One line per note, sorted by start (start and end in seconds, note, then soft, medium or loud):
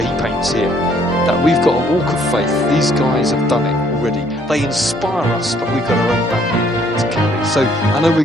0.00 1.92 F1 medium
0.00 1.93 F1 medium
0.00 1.93 F2 medium
0.00 0.67 F3 medium
0.00 1.94 F3 medium
0.00 1.94 A3 medium
0.00 0.89 C4 medium
0.00 0.25 C4 medium
0.00 0.46 F4 soft
0.00 0.23 F4 loud
0.00 0.25 F4 medium
0.00 1.09 A4 medium
0.00 0.24 C5 medium
0.00 1.34 D5 loud
0.00 1.31 F5 medium
0.00 0.25 F5 medium
0.04 0.25 F5 medium
0.24 0.45 A3 medium
0.24 0.46 F4 loud
0.24 0.35 F4 medium
0.24 0.45 A4 medium
0.24 1.53 C5 medium
0.24 0.47 F5 medium
0.24 0.46 A5 medium
0.45 0.68 C4 medium
0.45 1.74 F4 medium
0.45 0.67 G4 loud
0.45 0.70 G4 loud
0.45 0.68 C5 medium
0.45 0.68 F5 medium
0.45 0.68 G5 medium
0.67 4.58 F3 medium
0.67 0.89 A3 medium
0.67 0.89 A4 loud
0.67 0.89 A4 medium
0.67 0.89 A4 loud
0.67 0.89 A5 medium
0.67 0.90 A5 loud
0.89 1.11 C4 medium
0.89 1.99 C4 medium
0.89 1.11 A#4 loud
0.89 0.99 A#4 loud
0.89 1.11 C5 medium
0.89 1.11 F5 medium
0.89 1.11 A#5 loud
1.10 1.31 A3 medium
1.10 2.39 A4 medium
1.10 1.31 A4 medium
1.10 1.32 C5 loud
1.10 1.33 C5 loud
1.10 1.30 A5 medium
1.10 1.32 C6 loud
1.31 1.54 C4 medium
1.31 1.74 F4 loud
1.31 1.75 F4 loud
1.31 1.97 C5 medium
1.31 1.55 C5 medium
1.31 1.75 F5 loud
1.31 2.61 F5 medium
1.31 1.54 F5 medium
1.53 1.76 A3 medium
1.53 1.76 A4 medium
1.53 1.99 C5 medium
1.53 1.75 A5 medium
1.74 1.98 C4 medium
1.74 1.96 D#4 loud
1.74 1.96 D#4 medium
1.74 3.04 F4 medium
1.74 1.97 C5 medium
1.74 1.96 D#5 loud
1.74 1.94 F5 medium
1.95 4.34 D2 loud
1.95 4.34 D2 medium
1.95 4.34 D2 loud
1.95 3.26 D3 medium
1.95 2.58 F3 loud
1.95 2.58 A3 loud
1.95 2.58 D4 medium
1.95 2.16 F4 loud
1.95 2.18 F4 medium
1.95 2.58 A4 medium
1.95 3.25 D5 loud
1.95 2.57 F5 medium
1.95 2.17 F5 loud
2.17 3.48 D4 medium
2.17 2.39 F4 loud
2.17 2.28 F4 loud
2.17 2.40 F5 loud
2.39 2.61 G4 loud
2.39 2.60 G4 loud
2.39 2.62 G5 loud
2.60 3.24 F3 medium
2.60 3.24 A3 medium
2.60 3.26 D4 medium
2.60 3.03 F4 loud
2.60 3.26 A4 medium
2.60 3.25 F5 medium
2.60 3.91 F5 medium
2.60 3.05 F5 loud
3.03 4.34 F4 medium
3.03 3.26 G4 loud
3.03 3.14 G4 medium
3.03 3.28 G5 medium
3.25 4.60 D3 medium
3.25 4.34 F3 medium
3.25 4.33 A3 medium
3.25 4.37 D4 medium
3.25 3.91 A4 medium
3.25 4.37 A4 medium
3.25 3.87 F5 medium
3.25 4.24 F5 medium
3.25 3.92 A5 medium
3.49 5.65 D4 medium
3.92 7.19 F5 medium
3.92 4.12 F5 medium
4.13 5.22 D5 medium
4.13 4.21 F5 medium
4.35 4.56 D#4 medium
4.35 4.59 D#4 medium
4.35 5.01 F4 medium
4.35 4.57 D#5 medium
4.35 4.45 G5 medium
4.56 4.65 A#1 medium
4.56 4.67 A#1 medium
4.56 5.87 A#2 medium
4.56 4.66 A#2 medium
4.56 5.20 D3 medium
4.56 5.19 C4 medium
4.56 4.79 D4 medium
4.56 4.77 F4 medium
4.56 4.78 F4 medium
4.56 4.79 F4 medium
4.56 5.20 D5 medium
4.56 4.80 F5 medium
4.56 7.13 F5 medium
4.78 4.87 A#1 medium
4.78 4.89 A#1 medium
4.78 4.88 A#2 medium
4.78 6.07 C4 medium
4.78 4.88 D4 medium
4.78 5.01 F4 medium
4.78 5.02 F4 medium
4.78 4.89 A#4 medium
4.78 5.02 F5 medium
5.01 5.10 A#1 medium
5.01 5.10 A#2 medium
5.01 5.10 D4 medium
5.01 6.30 F4 medium
5.01 5.23 G4 loud
5.01 5.22 G4 medium
5.01 5.10 C5 medium
5.01 5.09 G5 medium
5.22 5.30 A#1 medium
5.22 5.32 A#1 medium
5.22 5.33 A#2 medium
5.22 6.49 D3 medium
5.22 6.49 C4 medium
5.22 5.44 D4 medium
5.22 5.43 F4 loud
5.22 5.43 F4 medium
5.22 5.33 F4 medium
5.22 6.51 D5 medium
5.22 6.51 D5 loud
5.22 5.42 F5 loud
5.43 5.53 A#1 medium
5.43 5.54 A#1 medium
5.43 5.54 A#2 medium
5.43 5.53 D4 medium
5.43 5.66 F4 loud
5.43 5.53 A#4 medium
5.43 6.72 C5 medium
5.43 5.51 F5 loud
5.65 5.75 A#1 medium
5.65 5.75 A#2 medium
5.65 5.73 D4 medium
5.65 6.94 D4 medium
5.65 5.76 G4 loud
5.65 5.74 C5 medium
5.65 5.73 G5 loud
5.87 5.96 A#1 loud
5.87 5.97 A#1 loud
5.87 7.19 A#2 loud
5.87 5.97 A#2 medium
5.87 6.07 D4 medium
5.87 6.08 F4 loud
5.87 5.97 A4 loud
5.87 6.08 A4 loud
5.87 6.09 A5 loud
6.08 6.18 A#1 medium
6.08 6.19 A#2 medium
6.08 7.37 C4 medium
6.08 6.16 D4 medium
6.08 6.30 A#4 loud
6.08 6.18 A#4 loud
6.08 6.16 A#4 medium
6.08 6.31 A#5 loud
6.30 6.39 A#1 medium
6.30 6.39 A#1 loud
6.30 6.40 A#2 medium
6.30 6.39 D4 medium
6.30 7.19 F4 medium
6.30 6.40 C5 loud
6.30 6.53 C5 loud
6.30 6.38 C5 medium
6.30 6.53 C6 loud
6.51 6.61 A#1 loud
6.51 6.60 A#1 loud
6.51 6.61 A#2 loud
6.51 7.16 D3 medium
6.51 7.16 C4 medium
6.51 6.72 D4 loud
6.51 6.95 F4 loud
6.51 6.94 F4 loud
6.51 6.73 F4 loud
6.51 7.19 A#4 loud
6.51 7.18 D5 loud
6.51 6.94 F5 loud
6.73 6.82 A#1 medium
6.73 6.82 A#1 loud
6.73 6.83 A#2 medium
6.73 6.81 D4 medium
6.73 6.81 A#4 medium
6.73 8.02 C5 loud
6.94 7.04 A#1 medium
6.94 7.03 A#1 medium
6.94 7.05 A#2 loud
6.94 7.15 D4 loud
6.94 7.02 D4 medium
6.94 7.16 D4 loud
6.94 7.19 D4 medium
6.94 7.02 C5 loud
6.94 7.17 D5 loud
7.15 7.25 G#1 loud
7.15 7.24 G#1 loud
7.15 8.19 G#2 loud
7.15 7.26 G#2 loud
7.15 7.82 D#3 loud
7.15 7.81 C4 loud
7.15 7.25 D#4 loud
7.15 7.36 D#4 loud
7.15 7.26 D#4 loud
7.15 7.24 D#5 loud
7.15 7.82 D#5 loud
7.15 8.19 G#5 loud
7.37 7.46 G#1 medium
7.37 7.47 G#2 medium
7.37 8.19 C4 medium
7.37 7.47 D#4 loud
7.37 7.46 D#4 medium
7.37 7.61 D#4 loud
7.37 7.46 G#4 medium
7.37 7.60 D#5 loud
7.59 7.68 G#1 medium
7.59 7.67 G#1 medium
7.59 7.69 G#2 medium
7.59 7.69 D#4 medium
7.59 7.83 F4 loud
7.59 7.69 F4 loud
7.59 8.19 G#4 medium
7.59 7.69 C5 medium
7.59 7.82 F5 loud
7.78 7.90 G#1 loud
7.78 8.19 D#4 loud
7.78 8.19 D#5 loud
7.82 7.91 G#2 loud
7.82 8.19 D#3 medium
7.82 8.19 C4 medium
7.82 8.03 D#4 loud
7.82 8.19 C5 loud
8.03 8.12 G#1 medium
8.03 8.12 G#2 medium
8.03 8.12 D#4 medium
8.03 8.12 G#4 medium
8.03 8.19 C5 medium